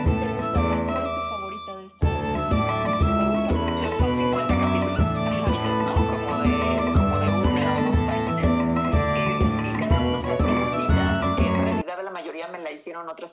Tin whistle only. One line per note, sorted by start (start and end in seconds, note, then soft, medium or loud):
0.08 0.23 A5 medium
0.26 0.32 A5 medium
0.41 0.59 E6 loud
0.57 0.73 D6 medium
0.89 1.07 E6 medium
1.05 1.71 D6 medium
2.05 2.20 A5 medium
2.22 2.36 A5 medium
2.37 2.54 E6 loud
2.53 2.85 D6 loud
2.86 3.04 D6 loud
3.02 3.35 E6 loud
3.36 3.52 C#6 medium
3.52 3.57 C#6 medium
3.56 3.87 B5 medium
3.85 4.01 A5 medium
4.00 4.16 B5 loud
4.17 4.32 B5 medium
4.34 4.51 E6 loud
4.49 4.82 D6 loud
4.83 4.97 D6 medium
4.96 5.18 E6 medium
4.96 5.01 F#6 medium
5.16 5.34 D6 medium
5.33 5.50 C#6 medium
5.48 5.81 B5 medium
5.80 5.95 A5 medium
5.96 6.12 A5 medium
6.14 6.30 A5 medium
6.29 6.48 E6 medium
6.46 6.78 D6 medium
6.79 6.96 D6 medium
6.94 7.29 E6 loud
7.28 7.42 D6 loud
7.43 7.59 B5 medium
7.60 7.78 B5 medium
7.76 7.92 A5 medium
7.93 8.09 A5 loud
8.11 8.26 A5 medium
8.27 8.42 E6 loud
8.43 8.59 D6 loud
8.75 8.94 E6 medium
8.93 9.59 D6 loud
9.90 10.21 B5 loud
10.23 10.38 C#6 medium
10.39 10.44 E6 medium
10.43 10.75 D6 medium
10.73 10.91 E6 medium
10.90 11.23 F#6 loud
11.22 11.39 D6 loud
11.38 11.73 C#6 loud
11.72 11.81 A5 medium